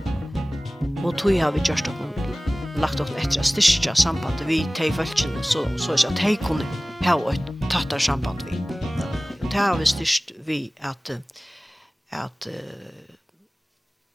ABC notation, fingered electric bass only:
X:1
M:4/4
L:1/16
Q:1/4=99
K:Dbmix
V:1 name="Fingered electric bass" clef=bass
D,, z D,,2 z D,3 A,,, z F,,2 z2 A,,, z | D,, z D,,2 z D,3 A,,, z F,,2 z2 G,, z | C,, z C,,2 z C,3 G,, z E,,2 z2 G,, z | C,, z C,,2 z C,3 G,, z E,,2 z2 C,, z |
D,,2 z12 z2 |]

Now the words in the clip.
Mm og tog har vi gjort okken, lagt okken etter å styrke sambandet vi til følgene, så, så er det at de kunne ha et tattar samband vi. Nei, og det har vi styrst vi at, at uh,